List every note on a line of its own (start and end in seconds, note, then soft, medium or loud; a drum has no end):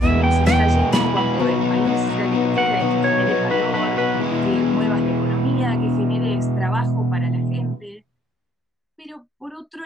0.00 0.45 E2 medium
0.00 0.82 E2 medium
0.00 0.46 B2 medium
0.00 0.23 E3 medium
0.00 0.23 G#3 medium
0.00 0.23 B3 medium
0.00 0.46 E4 medium
0.00 0.21 G#4 medium
0.00 0.22 E5 medium
0.22 0.44 E3 soft
0.22 0.45 G#3 soft
0.22 0.47 B3 medium
0.22 0.47 G#4 medium
0.22 0.46 G5 medium
0.45 0.69 E3 medium
0.45 0.69 G#3 medium
0.45 0.69 B3 medium
0.45 0.93 E4 medium
0.45 0.68 G#4 medium
0.45 0.92 G5 medium
0.45 snare medium
0.45 closed hi-hat medium
0.69 1.17 E2 medium
0.69 1.16 B2 medium
0.69 0.91 E3 medium
0.69 0.92 G#3 medium
0.69 0.94 B3 medium
0.69 0.94 G#4 medium
0.92 1.16 E3 medium
0.92 1.15 G#3 medium
0.92 1.15 B3 medium
0.92 1.15 E4 medium
0.92 1.14 G#4 medium
0.92 1.16 B5 medium
0.92 snare medium
0.92 closed hi-hat medium
1.15 1.39 E2 medium
1.15 1.37 B2 medium
1.15 1.38 E3 medium
1.15 1.38 G#3 medium
1.15 1.40 B3 medium
1.15 1.40 E4 soft
1.15 1.38 G#4 medium
1.15 2.07 B5 medium
1.38 2.11 B2 medium
1.38 1.86 D#3 medium
1.38 1.86 F#3 medium
1.38 1.63 B3 medium
1.38 1.62 D#4 medium
1.38 1.61 F#4 medium
1.38 1.87 B4 medium
1.61 1.87 B3 medium
1.61 1.87 D#4 medium
1.61 1.88 F#4 medium
1.86 2.10 F#3 medium
1.86 2.10 B3 medium
1.86 2.08 D#4 medium
1.86 2.08 F#4 medium
1.86 2.34 B4 medium
2.09 2.57 B2 medium
2.09 2.31 F#3 medium
2.09 2.33 B3 medium
2.09 2.33 D#4 medium
2.09 2.34 F#4 medium
2.33 2.56 F#3 medium
2.33 2.57 B3 medium
2.33 2.55 D#4 medium
2.33 2.55 F#4 medium
2.33 2.55 B4 medium
2.56 2.79 B2 medium
2.56 2.79 F#3 medium
2.56 2.80 B3 medium
2.56 2.80 D#4 medium
2.56 2.81 F#4 medium
2.56 2.79 B4 soft
2.56 3.03 F#5 medium
2.80 3.27 B2 medium
2.80 3.27 D#3 medium
2.80 3.25 F#3 medium
2.80 3.04 B3 medium
2.80 3.03 D#4 medium
2.80 3.02 F#4 medium
2.80 3.27 B4 medium
3.03 3.26 B3 soft
3.03 3.27 D#4 medium
3.03 3.28 F#4 medium
3.03 3.49 C#5 medium
3.26 3.51 F#3 medium
3.26 3.51 B3 medium
3.26 3.50 D#4 medium
3.26 3.49 F#4 medium
3.26 3.48 B4 medium
3.49 3.72 F#3 medium
3.49 3.73 B3 medium
3.49 3.74 D#4 medium
3.49 3.75 F#4 medium
3.49 3.73 B4 soft
3.49 3.73 B4 medium
3.53 3.98 B2 medium
3.74 3.98 F#3 medium
3.74 3.97 B3 medium
3.74 3.97 D#4 medium
3.74 3.96 F#4 medium
3.74 3.96 B4 medium
3.97 4.20 B2 medium
3.97 4.20 F#3 medium
3.97 4.20 B3 medium
3.97 4.19 D#4 medium
3.97 4.19 F#4 medium
3.97 4.20 B4 soft
3.97 4.20 B4 medium
4.14 7.64 E3 medium
4.20 7.70 E2 medium
4.20 7.71 B2 medium
4.20 7.72 E3 medium
4.20 7.73 G#3 medium
4.20 7.74 B3 medium
4.20 7.74 E4 medium
4.31 7.81 E4 medium
4.35 7.85 G#4 medium